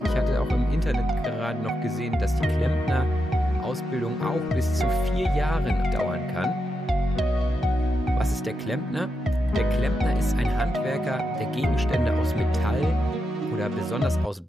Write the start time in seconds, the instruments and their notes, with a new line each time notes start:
Already playing: nylon-string guitar F#3 C#4 D#4
0.02 808-style bass G#1, analog synth pad D#3 G#3 B3 F#4, grand piano G#3 D#4, synth pluck D#5
0.06 grand piano F#4 B4
0.50 808-style bass G#1, synth pluck F#5
0.94 808-style bass F#1, synth pluck F#5
1.09 synth pluck F5
1.24 synth pluck D#5
1.69 synth pluck F#5
2.13 808-style bass B1, synth pluck F5
2.40 808-style bass D#2, grand piano D#3 D#4 F#4, analog synth pad F#3 A#3, synth pluck D#5
2.46 grand piano A#4
2.87 808-style bass D#2, synth pluck F#5
3.32 808-style bass C#2, synth pluck F#5
4.20 grand piano D#3 D#4 F#4 A#4
4.51 808-style bass D#2, synth pluck D#5
4.77 808-style bass F#1, analog synth pad C#3, grand piano F#3 F#4, synth pluck F5
4.81 grand piano A#4 C#5
5.25 808-style bass F#1, synth pluck F#5
5.70 808-style bass F1, synth pluck F#5
5.85 synth pluck F5
5.99 synth pluck D#5
6.44 synth pluck F#5
6.89 808-style bass F#1, synth pluck F5
7.15 808-style bass B1, grand piano B3 F#4, analog synth pad B3 D#4, synth pluck D#5
7.19 grand piano C#5 D#5
7.63 808-style bass B1, synth pluck F#5
8.07 808-style bass A#1, synth pluck F#5
9.26 808-style bass B1, synth pluck D#5
9.53 808-style bass G#1, nylon-string guitar G#2, analog synth pad D#3 G#3 F#4, grand piano G#3 D#4, synth pluck D#5
9.57 grand piano F#4 B4
9.86 nylon-string guitar F#3
10.00 808-style bass G#1, synth pluck F#5
10.15 nylon-string guitar B3
10.45 808-style bass F#1, nylon-string guitar D#4, synth pluck F#5
10.60 synth pluck F5
10.75 nylon-string guitar B3, synth pluck D#5
11.04 nylon-string guitar D#4
11.19 synth pluck F#5
11.34 nylon-string guitar F#3
11.62 808-style bass B1, grand piano G#3 D#4 F#4 G#4, nylon-string guitar D#4, synth pluck F5
11.90 808-style bass D#2, grand piano D#3 D#4, nylon-string guitar D#3, analog synth pad F#3 A#3 F#4, synth pluck D#5
11.94 grand piano F#4 A#4
12.23 nylon-string guitar F#3
12.38 808-style bass D#2, synth pluck F#5
12.53 nylon-string guitar A#3
12.82 808-style bass C#2, nylon-string guitar D#4, synth pluck F#5
13.12 nylon-string guitar A#3
13.42 nylon-string guitar D#4
13.72 nylon-string guitar F#3
14.01 808-style bass D#2, nylon-string guitar D#4, synth pluck D#5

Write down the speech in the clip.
Ich hatte auch im Internet gerade noch gesehen, dass die Klempner Ausbildung auch bis zu vier Jahren dauern kann. Was ist der Klempner? Der Klempner ist ein Handwerker, der Gegenstände aus Metall oder besonders aus